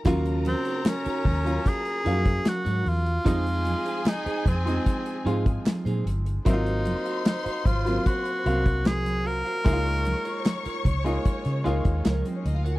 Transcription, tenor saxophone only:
X:1
M:4/4
L:1/8
Q:1/4=75
K:Ebdor
V:1 name="Tenor saxophone"
z C D2 A2 G F- | F2 E C2 z3 | E2 E F G2 A B- | B3 z4 z |]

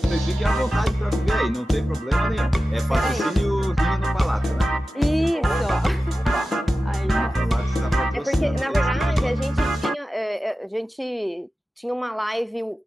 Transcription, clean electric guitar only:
X:1
M:4/4
L:1/16
Q:"Swing 16ths" 1/4=72
K:Cm
V:1 name="Clean electric guitar"
z2 [CEG] [CEG] z2 [CEG] z3 [DFA] [DFA] z2 [DFA] [DFA] | z2 [CEG] [CEG] z2 [CEG] z3 [DFA] [DFA] z2 [DFA] [DFA] | z2 [CEG] [CEG] z2 [CEG] z3 [DFA] [DFA] z2 [DFA] [DFA] |]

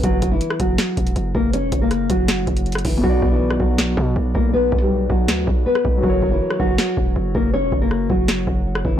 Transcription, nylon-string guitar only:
X:1
M:4/4
L:1/16
Q:1/4=160
K:F#phr
V:1 name="Nylon-string guitar"
[F,F]3 [E,E]3 [F,F]8 [^A,^A]2 | [Cc]3 [^A,^A]3 [F,F]8 [E,E]2 | [F,F]3 [E,E]3 [F,F]8 [^A,^A]2 | [B,B]3 [G,G]3 [F,F]6 [B,B]4 |
[F,F]3 [E,E]3 [F,F]8 [^A,^A]2 | [Cc]3 [^A,^A]3 [F,F]8 [E,E]2 |]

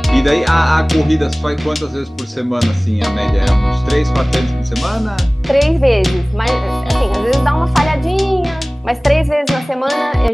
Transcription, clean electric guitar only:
X:1
M:4/4
L:1/8
Q:"Swing 16ths" 1/4=70
K:Bmix
V:1 name="Clean electric guitar"
[^A,DF]6- [A,DF] [A,DF] | [B,DF]6- [B,DF] [B,DF] | [B,DF]6- [B,DF] [B,DF] |]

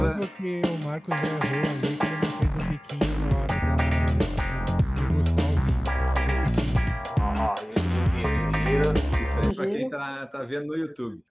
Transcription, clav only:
X:1
M:4/4
L:1/16
Q:"Swing 16ths" 1/4=101
K:Fm
V:1 name="Clav"
z6 z [B,DFG]2 [B,DFG] [B,DFG] z2 [B,DFG]3 | z6 z [A,CEG]2 [A,CEG] [A,CEG] z2 [A,CEG]3 | z6 z [B,D=EG]2 [B,DEG] [B,DEG] z2 [B,DEG]3 | z6 z [CEFG]2 [CEFG] [CEFG] z2 [CEFG]3 |]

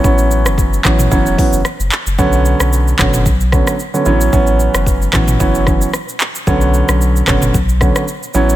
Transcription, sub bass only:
X:1
M:4/4
L:1/16
Q:"Swing 16ths" 1/4=112
K:Bm
V:1 name="Sub bass" clef=bass
A,,,3 F,,,3 A,,,2 F,,, E,,, z F,,, z F,,, z F,,, | B,,,3 B,,,3 F,,,2 B,,,3 z3 A,,,2 | A,,,3 F,,,3 A,,,2 F,,,4 z4 | B,,,3 B,,,3 F,,,2 B,,,3 z3 A,,,2 |]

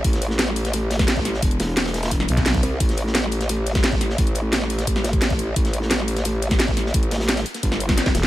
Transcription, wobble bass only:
X:1
M:4/4
L:1/8
Q:1/4=174
K:C
V:1 name="Wobble bass" clef=bass
A,,,8 | E,,,4- E,,, z2 C,, | A,,,8 | A,,,8 |
A,,,8 | A,,,3 z G,,,3 z |]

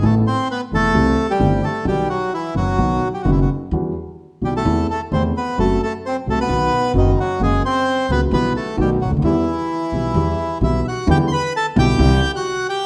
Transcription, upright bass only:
X:1
M:4/4
L:1/16
Q:1/4=130
K:Em
V:1 name="Upright bass" clef=bass
A,,,3/2 z4 z/2 E,,,3/2 z/2 C,,3/2 z2 z/2 G,,,3/2 z2 z/2 | B,,,3/2 z4 z/2 F,,,3/2 z/2 B,,,3/2 z2 z/2 F,,,3/2 z2 z/2 | E,,3/2 z4 z/2 B,,,3/2 z/2 E,,3/2 z2 z/2 E,,3/2 z2 z/2 | F,,,3/2 z4 z/2 C,,3/2 z/2 B,,,3/2 z2 z/2 F,,,3/2 z2 z/2 |
F,,,3/2 z4 z/2 ^C,,3/2 z/2 B,,,3/2 z2 z/2 B,,,3/2 z C,,/2 D,,/2 ^D,,/2 | E,,3/2 z4 z/2 B,,,3/2 z/2 E,,3/2 z2 z/2 B,,,3/2 z2 z/2 | E,,3/2 z4 z/2 B,,,3/2 z/2 C,,3/2 z6 z/2 |]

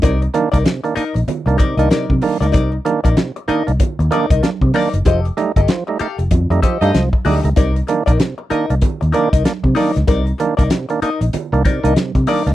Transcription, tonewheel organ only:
X:1
M:4/4
L:1/16
Q:"Swing 16ths" 1/4=96
K:Cdor
V:1 name="Tonewheel organ"
C, z [E,B,D] [B,D] C, [E,B,D] [B,D] z2 [E,B,D] C, [E,B,D] C, z [E,B,D] [B,D] | C, z [E,B,D] [B,D] C, z [E,B,D] [B,D] z2 [E,B,D] z [B,D] C, [E,B,D] z | F, z [G,A,E] [A,E] F, [G,A,E] [A,E] z2 [G,A,E] F, [G,A,E] F, z [G,A,E] [A,E] | C, z [E,B,D] [B,D] C, z [E,B,D] [B,D] z2 [E,B,D] z [B,D] C, [E,B,D] z |
C, z [E,B,D] [B,D] C, [E,B,D] [B,D] z2 [E,B,D] C, [E,B,D] C, z [E,B,D] [B,D] |]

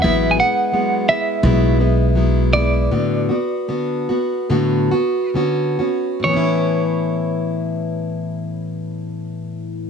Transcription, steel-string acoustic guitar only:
X:1
M:4/4
L:1/8
Q:1/4=73
K:A
V:1 name="Steel-string acoustic guitar"
[A,,F,G,B,E] [G,B,E] [F,G,B,E] [G,B,E] [A,,F,G,B,E] [G,B,E] [F,G,B,E] [G,B,E] | [A,,D,B,F] [B,F] [D,B,F] [B,F] [A,,D,B,F] [B,F] [D,B,CF] [B,CF] | [A,,E,B,CE]8 |]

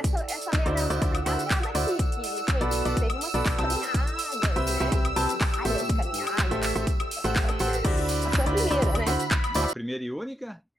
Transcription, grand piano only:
X:1
M:4/4
L:1/16
Q:1/4=123
K:Dmix
V:1 name="Grand piano"
z4 z [D,EFcd]2 [D,EFcd] [D,EFcd] z [D,EFcf] z3 [EFcd] z | z4 z [B,FABd]2 [B,FABd] z3 [B,FABd] [FA] [CGBca]2 z | z4 z [CGBce]2 [CGBce] [CGBce] z [CGBca] z3 [A,GAce] z | z4 z [A,GAce]2 [A,GAce] z3 [A,GAcf]3 [GAcf] z |
[D,EFcd]4- [D,EFcd] [D,EFcd]2 [D,EFcd] [D,EFcd] z [D,EFcf] z3 [EFcd] z |]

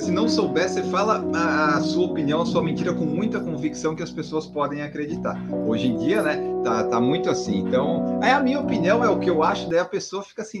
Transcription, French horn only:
X:1
M:6/8
L:1/16
Q:3/8=50
K:B
V:1 name="French horn"
D2 F4 D4 C A, | B,6 z6 | [K:Bm] z2 D2 E2 F6 | ^A,2 B,2 C2 D6 |]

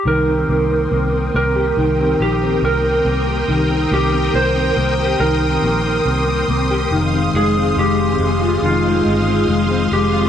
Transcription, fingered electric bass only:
X:1
M:4/4
L:1/8
Q:1/4=70
K:Cphr
V:1 name="Fingered electric bass" clef=bass
C,, C,, C,, C,, C,, B,,, C,, C,, | C,, C,, C,, C,, C,, B,,, C,, C,, | F,,, F,,, F,,, F,,, F,,, G,,, F,,, F,,, |]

